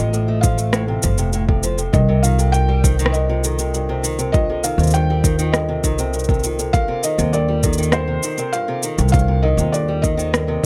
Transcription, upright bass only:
0.00 0.96 A1 medium
1.04 1.18 G1 medium
1.18 1.86 F1 medium
1.94 4.72 C2 loud
4.78 5.84 D#2 loud
5.84 6.82 C2 medium
7.18 8.17 D#2 medium
8.98 9.52 C2 loud
9.57 10.56 D#2 loud

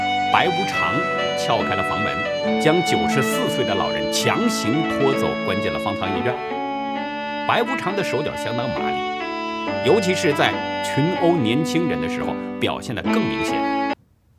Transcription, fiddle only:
0.00 0.33 F#5 medium
0.32 0.38 G5 loud
0.36 0.46 F#5 medium
0.45 0.73 G5 loud
0.73 1.19 E5 medium
1.18 1.62 D5 medium
1.60 2.27 E5 medium
2.25 2.48 D5 medium
2.47 3.13 F#5 medium
3.11 3.34 E5 medium
3.33 4.20 D5 medium
4.22 4.75 E5 medium
4.73 4.86 F#5 medium
4.84 4.92 E5 medium
4.90 5.02 D5 medium
5.01 5.14 E5 medium
5.12 6.03 C#5 medium
6.04 6.16 A3 medium
6.15 6.21 B3 soft
6.20 6.33 A3 medium
6.31 6.37 G3 soft
6.31 6.52 A3 medium
6.50 6.97 C#4 medium
6.96 7.65 D4 medium
7.65 7.79 E4 medium
7.80 7.91 E4 soft
7.89 8.32 D4 medium
8.33 8.78 D4 medium
8.76 9.22 F#4 medium
9.20 9.69 E4 medium
9.67 10.33 D4 medium
10.32 10.54 E4 medium
10.53 11.16 D4 medium
11.15 11.30 C#4 medium
11.30 11.38 C#4 medium
11.37 12.63 B3 medium
13.06 13.49 A3 medium
13.48 13.91 C#4 medium
13.90 13.94 D4 medium

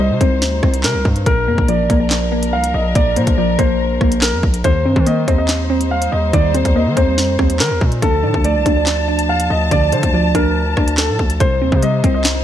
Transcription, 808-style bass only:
0.00 0.11 C2 loud
0.10 0.20 C3 loud
0.21 0.43 C2 loud
0.42 0.62 D2 loud
0.63 0.85 C2 loud
0.84 0.96 C3 loud
0.94 1.05 C2 loud
1.05 1.25 G2 loud
1.26 1.49 A#1 loud
1.47 1.57 F2 loud
1.58 1.81 A#1 loud
1.79 1.89 A1 loud
1.90 2.55 A#1 loud
2.53 2.73 C2 loud
2.74 2.95 A#1 loud
2.95 3.18 A#1 loud
3.16 3.26 A#2 loud
3.27 3.57 A#1 loud
3.59 3.99 A#1 loud
4.01 4.34 A#1 loud
4.33 4.43 F2 loud
4.43 4.64 A#1 loud
4.64 4.87 D#2 loud
4.85 4.96 G2 loud
4.96 5.26 D#3 loud
5.28 6.09 D#2 loud
6.12 6.33 D#2 loud
6.33 6.64 D#2 loud
6.65 6.88 D#2 loud
6.86 6.96 D#3 loud
6.97 7.19 D#2 loud
7.18 7.38 F2 loud
7.39 7.62 D#2 loud
7.60 7.72 D#3 loud
7.71 7.81 D#2 loud
7.81 8.02 A#2 loud
8.02 8.25 D2 loud
8.23 8.34 A2 loud
8.34 8.57 D2 loud
8.55 8.65 C2 medium
8.66 9.31 D2 loud
9.29 9.49 D#2 loud
9.50 9.71 D2 loud
9.71 9.94 D2 loud
9.93 10.03 D3 loud
10.03 10.34 D2 loud
10.35 10.75 D2 loud
10.77 11.10 D2 loud
11.09 11.19 A2 medium
11.19 11.40 D2 loud
11.40 11.63 C2 loud
11.62 11.72 D#2 loud
11.72 12.03 C3 loud
12.04 12.43 C2 loud

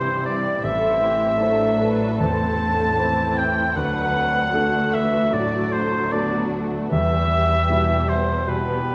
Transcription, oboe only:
0.00 0.25 C5 medium
0.25 0.66 D5 medium
0.64 1.92 E5 medium
2.21 3.39 A5 medium
3.38 3.76 G5 medium
3.76 4.96 F#5 medium
4.94 5.35 E5 medium
5.33 5.74 D5 medium
5.72 6.14 C5 medium
6.12 6.52 D5 medium
6.92 8.10 E5 medium
8.09 8.50 C5 medium
8.48 8.95 B4 medium

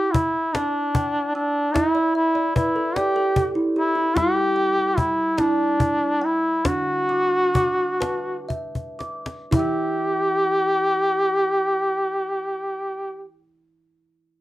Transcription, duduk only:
0.00 0.14 G4 loud
0.13 0.56 E4 medium
0.54 1.34 D4 medium
1.35 1.76 D4 medium
1.74 2.15 E4 loud
2.16 2.53 E4 medium
2.56 2.98 E4 medium
2.96 3.49 G4 medium
3.77 4.19 E4 loud
4.17 4.99 G4 loud
4.98 5.41 E4 medium
5.40 6.26 D4 medium
6.24 6.69 E4 medium
6.68 8.51 F#4 loud
9.53 13.29 G4 loud

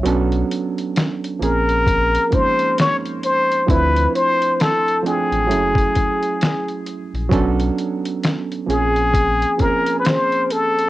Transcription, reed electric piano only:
0.04 1.26 F#3 loud
0.04 1.26 B3 loud
0.04 1.27 C#4 loud
0.04 1.27 D4 loud
0.08 1.28 A4 loud
1.39 2.16 F3 medium
1.39 2.17 A#3 medium
1.39 2.17 C4 medium
1.39 2.18 C#4 medium
1.39 2.18 G#4 medium
2.31 3.20 F3 medium
2.31 3.21 G#3 medium
2.31 3.21 A#3 medium
2.31 3.22 C#4 medium
2.35 3.22 D#4 medium
3.66 4.56 F3 medium
3.66 4.57 A3 medium
3.66 4.57 C4 medium
3.66 4.58 D4 medium
3.70 4.58 E4 loud
5.03 5.49 F3 medium
5.03 5.47 A3 medium
5.03 5.50 C4 medium
5.03 5.51 D4 medium
5.07 5.51 G5 medium
5.47 6.96 F#3 medium
5.47 6.96 A3 medium
5.47 6.97 C#4 medium
5.47 6.97 E4 medium
5.51 6.98 G#4 medium
7.29 8.52 F#3 loud
7.29 8.53 B3 medium
7.29 8.53 C#4 loud
7.29 8.54 D4 loud
7.29 8.54 A4 loud
8.66 9.43 F3 medium
8.66 9.44 A#3 medium
8.66 9.44 C4 medium
8.66 9.45 C#4 medium
8.71 9.46 G#4 medium
9.58 10.47 F3 medium
9.58 10.48 A#3 medium
9.58 10.49 C4 medium
9.58 10.49 C#4 medium
9.62 10.50 G#4 medium

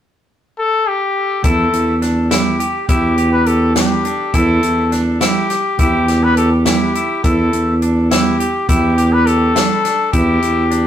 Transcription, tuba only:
1.44 1.69 E2 medium
1.73 2.72 E2 medium
2.89 4.13 E2 medium
4.34 4.59 E2 medium
4.63 5.39 E2 medium
5.79 7.03 E2 medium
7.24 7.49 E2 medium
7.53 8.52 E2 medium
8.69 9.70 E2 medium
10.14 10.38 E2 medium
10.42 10.87 E2 medium

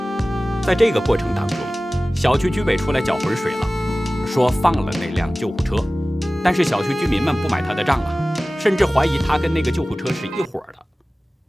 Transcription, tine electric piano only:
0.00 0.18 G3 medium
0.00 0.20 A#3 medium
0.00 0.21 D4 medium
0.00 0.22 F4 medium
0.00 0.23 A4 medium
0.00 0.14 C5 medium
0.18 1.70 G3 medium
0.18 1.71 A#3 medium
0.18 1.72 D4 medium
0.18 1.72 F4 medium
0.23 1.73 A4 medium
2.33 3.63 G3 medium
2.33 2.42 A3 medium
2.33 3.65 D4 medium
2.33 3.65 F4 medium
2.38 3.67 A#3 medium
2.38 3.66 G4 medium
3.64 3.86 C6 medium
3.86 4.40 G3 medium
3.86 4.41 A#3 medium
3.86 4.42 D4 medium
3.86 4.42 F4 medium
3.86 4.05 A#5 medium
3.91 4.43 A4 medium
4.07 4.30 A5 medium
4.33 4.71 G5 medium
4.48 5.62 G3 medium
4.48 5.62 A#3 medium
4.48 5.63 D4 medium
4.48 5.64 F4 medium
4.52 4.58 A4 medium
4.59 5.67 A4 medium
4.75 4.91 E5 medium
4.94 5.16 F5 medium
5.18 5.74 F5 medium
5.76 6.34 F#3 loud
5.76 6.35 C#4 loud
5.76 6.35 D#4 loud
5.76 6.36 F4 medium
5.81 6.36 A#4 loud
6.44 6.98 F#3 medium
6.44 6.98 C#4 medium
6.44 6.99 D#4 medium
6.44 7.00 F4 medium
6.49 7.00 A#4 medium
7.05 8.56 D#3 medium
7.05 8.57 C#4 medium
7.05 8.57 D#4 medium
7.05 8.58 F5 medium
7.09 8.59 A#4 medium
9.18 10.45 F#3 medium
9.18 10.45 C#4 medium
9.18 10.45 D#4 medium
9.18 10.45 F4 medium
9.23 9.29 G#4 medium
9.29 10.45 A#4 loud

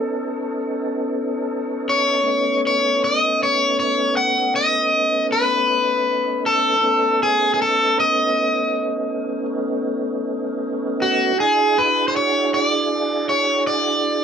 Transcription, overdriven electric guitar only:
0.00 1.09 A4 medium
1.89 2.60 C#5 medium
2.67 3.04 C#5 medium
3.04 3.42 D#5 medium
3.43 3.76 C#5 medium
3.80 4.16 C#5 medium
4.17 4.55 F#5 medium
4.56 5.26 D#5 medium
5.32 6.46 B4 medium
6.46 7.22 A4 medium
7.23 7.53 G#4 medium
7.54 7.59 G#4 soft
7.62 7.98 A4 medium
8.00 9.45 D#5 medium
11.02 11.39 F#4 medium
11.40 11.77 G#4 medium
11.78 12.08 B4 medium
12.08 12.14 C5 medium
12.16 12.50 C#5 medium
12.54 12.65 C#5 medium
12.65 13.29 D5 medium
13.29 13.63 C#5 medium
13.67 14.24 D5 medium

